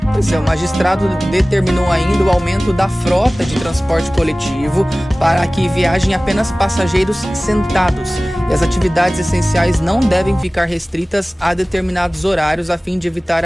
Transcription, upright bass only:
0.02 G#1
0.47 D#2
0.94 G#1
1.40 C2
1.68 A#1
1.86 C#2
2.33 G#1
2.79 A#1
3.26 G#1
3.72 C#2
4.18 G#1
4.65 C2
5.11 F1
5.57 A#1
6.03 C#2
6.50 F2
6.97 C#2
7.44 F#1
7.89 C#2
8.36 A#1
8.82 D#2
9.28 G#1
9.75 D#2
10.21 C2

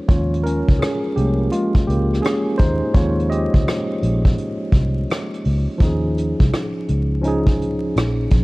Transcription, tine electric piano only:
0.08 F3 G#3 C#4 F4 C#5
0.43 C#4 A#4
0.79 C#4 G#4
1.16 F3 G#3 A#3 C#4 G4
1.52 G#3 F4
1.87 A#3 G4
2.22 C#4 G#4
2.58 D#4 C5
2.94 F3 G#3 C#4 F4 C#5
3.30 G4 D#5
5.78 F3 C#4
5.82 D#4 G#4
7.21 F3 C#4 D#4
7.27 G#4

